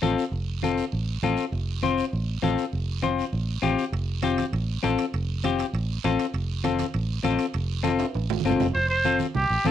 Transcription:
0.02 fingered electric bass A1, clean electric guitar C4 F4 A4, high conga, short guiro
0.18 short guiro
0.31 fingered electric bass F1, long guiro
0.62 clean electric guitar C4 F4 A4, high conga, short guiro
0.78 short guiro
0.92 fingered electric bass A1, long guiro
1.22 fingered electric bass A1, clean electric guitar C4 F4 A4, high conga, short guiro
1.37 short guiro
1.52 fingered electric bass F1, long guiro
1.83 clean electric guitar C4 F4 C5, high conga, short guiro
1.98 short guiro
2.13 fingered electric bass A1, long guiro
2.42 fingered electric bass A1, clean electric guitar C4 F4 A4, high conga, short guiro
2.58 short guiro
2.73 fingered electric bass F1, long guiro
3.02 clean electric guitar C4 F4 C5, high conga, short guiro
3.18 short guiro
3.33 fingered electric bass A1, long guiro
3.62 fingered electric bass A1, clean electric guitar C4 F4 G4, high conga, short guiro
3.79 short guiro
3.92 fingered electric bass F1, high timbale, long guiro
4.23 clean electric guitar C4 F4 G4, high conga, high timbale, short guiro
4.38 high conga, high timbale, short guiro
4.53 fingered electric bass A1, high timbale, long guiro
4.83 fingered electric bass A1, clean electric guitar C4 F4 A4, high conga, high timbale, short guiro
4.98 high timbale, short guiro
5.14 fingered electric bass F1, high timbale, long guiro
5.43 clean electric guitar C4 F4 G4, high conga, high timbale, short guiro
5.59 high timbale, short guiro
5.73 fingered electric bass A1, high timbale, long guiro
6.04 fingered electric bass A1, clean electric guitar C4 F4 A4, high conga, high timbale, short guiro
6.19 high timbale, short guiro
6.34 fingered electric bass F1, high timbale, long guiro
6.64 clean electric guitar C4 F4 A4, high conga, high timbale, short guiro
6.79 high conga, high timbale, short guiro
6.94 fingered electric bass A1, high timbale, long guiro
7.24 fingered electric bass A1, clean electric guitar C4 F4 A4, high conga, high timbale, short guiro
7.39 high timbale, short guiro
7.54 fingered electric bass F1, high timbale, long guiro
7.83 clean electric guitar C4 F4 A4, high conga, high timbale, short guiro
7.99 high timbale, short guiro
8.14 fingered electric bass A1, high timbale, long guiro
8.30 high conga, low timbale
8.40 high conga
8.44 fingered electric bass G1, clean electric guitar C4 F4 A4, short guiro
8.50 low conga
8.60 fingered electric bass F1, low conga, low timbale, short guiro
8.74 fingered electric bass F1, trumpet C5, long guiro
8.89 trumpet C5
9.05 clean electric guitar C4 F4 A4, high conga, short guiro
9.19 high conga, short guiro
9.35 fingered electric bass C2, trumpet G4, low conga, long guiro
9.50 fingered electric bass A1
9.64 fingered electric bass A1, clean electric guitar C4 F4 A4, trumpet A4, high conga, short guiro

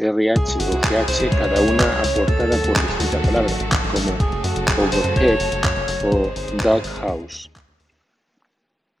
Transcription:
0.36 analog synth bass C#2, string section C#3 E3 G#3 E4 G#4, alto saxophone G#4, kick, closed hi-hat
0.48 analog synth bass C#2, closed hi-hat
0.60 analog synth bass G#1, alto saxophone F#4, open hi-hat
0.72 analog synth bass C#2, closed hi-hat
0.84 analog synth bass C#2, alto saxophone G#4, kick, clap, closed hi-hat
0.96 analog synth bass C#2, closed hi-hat
1.08 analog synth bass C#2, alto saxophone C5, open hi-hat
1.20 analog synth bass G#1, closed hi-hat
1.32 analog synth bass C#2, alto saxophone C#5, kick, closed hi-hat
1.44 analog synth bass C#2, closed hi-hat
1.56 analog synth bass C#2, open hi-hat
1.68 analog synth bass C#2, closed hi-hat
1.80 analog synth bass G#1, kick, clap, closed hi-hat
1.92 analog synth bass C#2, closed hi-hat
2.04 analog synth bass C#2, open hi-hat
2.16 analog synth bass C#2, closed hi-hat
2.28 analog synth bass D#2, string section D#3 F#3 A3 F#4 A4, alto saxophone A4, kick, closed hi-hat
2.40 analog synth bass D#2, closed hi-hat
2.52 analog synth bass D#2, open hi-hat
2.64 analog synth bass D#2, closed hi-hat
2.76 analog synth bass D#2, alto saxophone G#4, kick, clap, closed hi-hat
2.88 analog synth bass D#1, closed hi-hat
3.00 analog synth bass D#2, alto saxophone F#4, open hi-hat
3.12 analog synth bass D#2, closed hi-hat
3.24 analog synth bass A1, kick, open hi-hat
3.36 analog synth bass A1, closed hi-hat
3.48 analog synth bass A1, open hi-hat
3.60 analog synth bass A1, closed hi-hat
3.72 analog synth bass A1, kick, clap, closed hi-hat
3.84 analog synth bass A1, closed hi-hat
3.96 analog synth bass A1, open hi-hat
4.08 analog synth bass A1, closed hi-hat
4.20 analog synth bass F#1, string section C#3 F#3 F#4 A4, alto saxophone G#4, kick, closed hi-hat
4.32 analog synth bass F#1, closed hi-hat
4.44 analog synth bass F#2, alto saxophone F#4, open hi-hat
4.56 analog synth bass F#1, closed hi-hat
4.68 analog synth bass F#1, alto saxophone G#4, kick, clap, closed hi-hat
4.80 analog synth bass F#1, closed hi-hat
4.92 analog synth bass F#1, alto saxophone C5, open hi-hat
5.04 analog synth bass F#2, closed hi-hat
5.16 analog synth bass F#1, alto saxophone C#5, kick, closed hi-hat
5.28 analog synth bass F#1, closed hi-hat
5.40 analog synth bass F#1, open hi-hat
5.52 analog synth bass F#1, closed hi-hat
5.64 analog synth bass F#2, alto saxophone C#5, kick, clap, closed hi-hat
5.76 analog synth bass F#1, closed hi-hat
5.88 analog synth bass F#1, open hi-hat
6.00 analog synth bass F#1, closed hi-hat
6.12 analog synth bass G#1, string section C3 D#3 G#3 D#4 G#4, alto saxophone C5, kick, closed hi-hat
6.24 analog synth bass G#1, closed hi-hat
6.36 analog synth bass G#1, alto saxophone C5, open hi-hat
6.48 analog synth bass G#1, closed hi-hat
6.60 analog synth bass G#1, kick, clap, closed hi-hat
6.72 analog synth bass G#2, closed hi-hat
6.84 analog synth bass G#1, open hi-hat
6.96 analog synth bass G#1, closed hi-hat
7.08 analog synth bass D#2, kick, open hi-hat
7.20 analog synth bass D#2, closed hi-hat
7.32 analog synth bass D#2, open hi-hat
7.44 analog synth bass D#2, closed hi-hat
7.56 analog synth bass D#2, kick, clap, closed hi-hat
7.68 analog synth bass D#2, closed hi-hat
7.80 analog synth bass D#2, open hi-hat
7.92 analog synth bass D#2, closed hi-hat

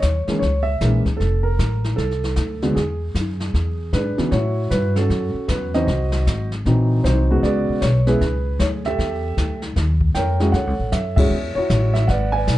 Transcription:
0.00 upright bass D#2, upright piano C#5, kick, snare, hi-hat pedal
0.27 upright piano E3 G#3 A#3 C#4, muted upright bass stroke, snare
0.39 upright bass C#2, upright piano C#5, brush sweep, kick, snare
0.63 upright piano E5
0.81 upright bass A#1, upright piano E3 G#3 A#3 C#4, kick, snare, hi-hat pedal
1.06 muted upright bass stroke, kick, snare
1.17 upright bass F1, upright piano A4, brush sweep, kick, snare
1.43 upright piano A#4
1.59 upright bass A1, kick, snare, hi-hat pedal
1.84 snare
1.96 upright bass C2, upright piano A4, brush sweep, kick, snare
2.11 snare
2.24 snare
2.36 upright bass D2, kick, snare, hi-hat pedal
2.62 upright piano D3 F#3 G#3 B3, snare
2.75 upright bass E2, upright piano G#4, brush sweep, kick, snare
3.15 upright bass F#2, kick, snare, hi-hat pedal
3.40 snare
3.54 upright bass E2, brush sweep, kick, snare
3.93 upright bass G#2, upright piano D4 G#4 B4, kick, snare, hi-hat pedal
4.18 upright piano C#3 E3 F#3 B3, muted upright bass stroke, snare
4.31 upright bass A2, upright piano E4 F#4 C#5, brush sweep, kick, snare
4.71 upright bass G2, upright piano B4, kick, snare, hi-hat pedal
4.96 upright piano C#4 F#4 A4, snare
5.10 upright bass F#2, brush sweep, kick, snare
5.34 muted upright bass stroke
5.48 upright bass E2, upright piano B4, kick, snare, hi-hat pedal
5.74 upright piano E3 F#3 C4 D#4 F#4 C5 D#5, snare
5.87 upright bass C2, brush sweep, kick, snare
6.12 snare
6.27 upright bass G#1, kick, snare, hi-hat pedal
6.52 snare
6.65 upright bass A#1, upright piano E3 F#3 C4 D#4, brush sweep, kick, snare
7.04 upright bass C2, upright piano D#4 F#4 C5, kick, snare, hi-hat pedal
7.30 upright piano C#3 G#3 B3 F#4
7.43 upright bass C#2, upright piano G#4 B4 D5, brush sweep, kick, snare
7.69 muted upright bass stroke
7.81 upright bass B1, upright piano C#5, kick, snare, hi-hat pedal
8.07 upright piano G#3 B3 C#4 E4 G#4 B4, snare
8.21 upright bass C#2, brush sweep, kick, snare
8.59 upright bass D2, upright piano C#5, kick, snare, hi-hat pedal
8.85 upright piano G4 A4 E5, snare
8.99 upright bass E2, brush sweep, kick, snare
9.37 upright bass D2, kick, snare, hi-hat pedal
9.62 snare
9.76 upright bass D#2, brush sweep, kick, snare
10.01 kick
10.15 upright bass F2, upright piano A#4 C#5 G5, snare, hi-hat pedal
10.40 upright piano G#3 C#4 E4 F#4, snare
10.52 upright bass D2, upright piano A4 C#5 F#5, brush sweep, kick, snare
10.67 upright bass C#2
10.79 upright bass A1
10.92 upright bass F#2, upright piano E5, kick, snare, hi-hat pedal
11.16 upright piano G#3 C#4 E4 F#4 G#4 C#5 E5, kick, ride
11.30 upright bass E2, brush sweep
11.55 upright piano E4 F#4 C#5, muted upright bass stroke
11.70 upright bass A1, kick, snare, hi-hat pedal
11.94 upright piano E5, snare
12.07 upright bass G#1, upright piano B4 D5 F#5, brush sweep, kick, snare
12.32 upright piano B4 D5 G#5
12.47 upright bass B1, kick, snare, hi-hat pedal

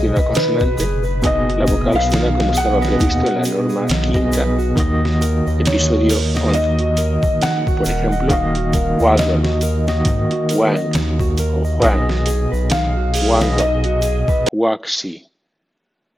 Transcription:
Already playing: analog synth bass B1, tine electric piano B2 B3 G#4 D#5, clean electric guitar G#4, felt piano D#5
0.16 clean electric guitar B4, kick, shaker
0.34 clean electric guitar D#4, felt piano B4, snare, closed hi-hat, shaker
0.60 clean electric guitar F#4, kick, shaker
0.78 analog synth bass F#1, clean electric guitar G#4, closed hi-hat, shaker
1.03 clean electric guitar B4, shaker
1.22 tine electric piano B2 B3 G#4, clean electric guitar D#4, felt piano D#5, kick, closed hi-hat, shaker
1.27 tine electric piano D#5
1.49 clean electric guitar F#4, closed hi-hat
1.67 clean electric guitar G#4, kick, closed hi-hat, shaker
1.92 analog synth bass B1, clean electric guitar B4, felt piano F5, shaker
2.10 clean electric guitar D#4, snare, closed hi-hat, shaker
2.37 clean electric guitar F#4, snare
2.55 clean electric guitar G#4, felt piano F#5, closed hi-hat, shaker
2.80 tine electric piano B2 B3 G#4 D#5, clean electric guitar B4, shaker
2.85 snare
2.99 analog synth bass D#2, clean electric guitar D#4, kick, closed hi-hat, shaker
3.25 clean electric guitar F#4, closed hi-hat
3.43 clean electric guitar G#4, closed hi-hat, shaker
3.69 clean electric guitar G#4, shaker
3.88 analog synth bass B1, clean electric guitar D#5, snare, closed hi-hat, shaker
4.14 tine electric piano B2 B3 G#4 D#5, clean electric guitar D#5, kick, shaker
4.32 clean electric guitar B4, closed hi-hat, shaker
4.58 clean electric guitar F#4, shaker
4.76 analog synth bass D#2, tine electric piano D#3 A#3 F#4, clean electric guitar D#4, kick, closed hi-hat, shaker
4.80 tine electric piano D#5
5.03 clean electric guitar F#4, snare
5.21 clean electric guitar A#4, closed hi-hat, shaker
5.47 analog synth bass D#2, clean electric guitar D#5, shaker
5.65 clean electric guitar D#4, felt piano C#5, snare, closed hi-hat, shaker
5.91 clean electric guitar F#4
6.09 clean electric guitar A#4, open hi-hat, shaker
6.34 tine electric piano D#3 A#3 F#4 D#5, clean electric guitar D#5, snare, shaker
6.54 clean electric guitar D#4, felt piano D#5, closed hi-hat, shaker
6.79 clean electric guitar F#4, closed hi-hat
6.97 clean electric guitar A#4, closed hi-hat, shaker
7.23 clean electric guitar D#5, kick, shaker
7.42 clean electric guitar D#4, felt piano F#5, snare, closed hi-hat, shaker
7.67 clean electric guitar F#4, kick, shaker
7.85 analog synth bass D#1, clean electric guitar A#4, closed hi-hat, shaker
8.12 clean electric guitar D#5, shaker
8.28 tine electric piano D#3 A#3 F#4, clean electric guitar D#4, felt piano F5, kick, closed hi-hat, shaker
8.33 tine electric piano D#5
8.55 clean electric guitar F#4, closed hi-hat
8.73 clean electric guitar A#4, kick, closed hi-hat, shaker
8.99 analog synth bass D#2, clean electric guitar D#5, shaker
9.17 clean electric guitar D#4, felt piano D#5, snare, closed hi-hat, shaker
9.43 clean electric guitar F#4, snare
9.61 clean electric guitar A#4, closed hi-hat, shaker
9.87 tine electric piano D#3 A#3 F#4 D#5, clean electric guitar D#5, snare, shaker
10.05 analog synth bass G#2, clean electric guitar D#4, kick, closed hi-hat, shaker
10.31 clean electric guitar F#4, closed hi-hat
10.49 clean electric guitar A#4, closed hi-hat, shaker
10.76 clean electric guitar D#5, shaker
10.93 analog synth bass D#2, clean electric guitar D#4, snare, closed hi-hat, shaker
11.20 clean electric guitar F#4, kick, shaker
11.38 clean electric guitar A#4, closed hi-hat, shaker
11.64 clean electric guitar D#5, shaker
11.80 analog synth bass B1, tine electric piano B2 B3 G#4, clean electric guitar D#4, kick, closed hi-hat, shaker
11.84 tine electric piano D#5
12.09 clean electric guitar F#4, snare
12.26 clean electric guitar G#4, closed hi-hat, shaker
12.52 analog synth bass B1, clean electric guitar B4, shaker
12.70 clean electric guitar D#4, felt piano F5, snare, closed hi-hat, shaker
12.97 clean electric guitar F#4
13.14 clean electric guitar G#4, open hi-hat, shaker
13.40 tine electric piano B2 B3 G#4 D#5, clean electric guitar B4, snare, shaker
13.58 clean electric guitar D#4, felt piano D#5, closed hi-hat, shaker
13.84 clean electric guitar F#4, closed hi-hat
14.02 clean electric guitar G#4, closed hi-hat, shaker
14.28 clean electric guitar B4, kick, shaker

